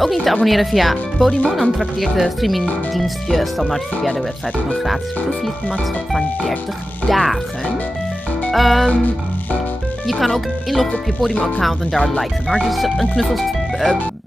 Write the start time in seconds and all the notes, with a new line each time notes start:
0.04 B4
0.19 B3 E4 G4, bombo rim, high conga, high timbale, short guiro
0.35 D5, high timbale, short guiro
0.50 C2 E5, bombo rim, high conga, low conga, high timbale, long guiro
0.81 G2 C4 E4 G4 C5, bombo low, bombo rim, high conga, high timbale, low timbale, short guiro
0.96 high timbale, short guiro
1.03 D5
1.12 G1, bombo low, high conga, low conga, high timbale, long guiro
1.43 B3 D4 G4 B4, bombo rim, high conga, high timbale, short guiro
1.59 F#4, high conga, low timbale, short guiro
1.74 D2, high conga, low timbale, long guiro
1.89 low conga, low timbale
2.04 F#2 A3 D4 F#4, bombo low, bombo rim, low conga, low timbale, short guiro
2.20 E2, low conga, low timbale, short guiro
2.36 E2 B4, bombo low, high conga, long guiro
2.53 D5
2.67 B3 E4 G4, bombo rim, high conga, short guiro
2.83 E5, short guiro
2.98 B1 E5, high conga, low conga, long guiro
3.16 D5
3.29 E2 B3 E4 G4, bombo low, bombo rim, high conga, short guiro
3.45 C5, short guiro
3.60 E2 B4, bombo low, high conga, low conga, long guiro
3.77 D5
3.92 B3 E4 A4, bombo rim, high conga, short guiro
4.07 short guiro
4.23 B1, high conga, low conga, long guiro
4.54 E2 B3 E4 G4 A4, bombo low, bombo rim, high conga, low conga, short guiro
4.70 B4, short guiro
4.85 E2, bombo low, high conga, long guiro
5.01 B4
5.15 B3 E4 G4, bombo rim, high conga, short guiro
5.32 D5, short guiro
5.47 B1, bombo rim, high conga, low conga, long guiro
5.63 E5
5.78 E2 B3 E4 G4 D5, bombo low, bombo rim, high conga, short guiro
5.93 E5, short guiro
6.09 E2 G5, bombo low, high conga, low conga, long guiro
6.39 B3 E4 G4, bombo rim, high conga, short guiro
6.56 short guiro
6.71 B1, bombo rim, high conga, long guiro
6.87 high conga
7.01 C2 B3 E4 G4, bombo low, bombo rim, low conga, short guiro
7.17 low conga, short guiro
7.33 B1 B4, bombo low, high conga, long guiro
7.49 D5
7.63 B3 D4 F#4, bombo rim, high conga, short guiro
7.80 E5, short guiro
7.95 F#2 E5, high conga, low conga, long guiro
8.12 D5
8.26 B1 B3 D4 E4, bombo low, bombo rim, high conga, short guiro
8.42 F#5, short guiro
8.57 B1 F#5, bombo low, high conga, low conga, long guiro
8.74 D5
8.88 B3 D4 E4, bombo rim, high conga, short guiro
9.03 short guiro
9.19 F#2, bombo rim, high conga, low conga, long guiro
9.49 B1 B3 D4 F#4, bombo low, bombo rim, high conga, short guiro
9.66 short guiro
9.81 A1 C5, bombo low, high conga, long guiro
9.98 D5
10.12 C4 E4 A4, bombo rim, high conga, short guiro
10.27 E5, short guiro
10.43 E2 C5, high conga, low conga, long guiro
10.61 C5
10.74 A1 C4 E4 A4 E5, bombo low, bombo rim, high conga, short guiro
10.90 D5, short guiro
11.05 A1, bombo low, high conga, low conga, long guiro
11.36 C4 E4 A4, bombo rim, high conga, short guiro
11.52 short guiro
11.68 E2, high conga, low conga, long guiro
11.99 A1 C4 E4 A4, bombo low, bombo rim, high conga, short guiro
12.14 short guiro
12.30 E1 E5, bombo low, high conga, high timbale, long guiro
12.47 F#5
12.60 B3 E4 G4, bombo rim, high conga, high timbale, short guiro
12.76 G5, high timbale, short guiro
12.92 B1, high conga, low conga, high timbale, long guiro
13.08 E5
13.22 E1 B3 E4 G4 E5, bombo low, bombo rim, high conga, high timbale, short guiro
13.38 G5, high timbale, short guiro
13.53 E1 E5, bombo low, high conga, low conga, high timbale, long guiro
13.69 F#5
13.84 B3 E4 G4 G5, bombo rim, high conga, high timbale, short guiro
14.00 A5, high timbale, short guiro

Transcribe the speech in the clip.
ook niet te abonneren via Podimo. Dan trakteert de streamingdienst je standaard via de website op een gratis proeflidmaatschap van 30 dagen. Ehm, je kan ook inloggen op je Podimo-account en daar likes en hartjes en knuffels ehm,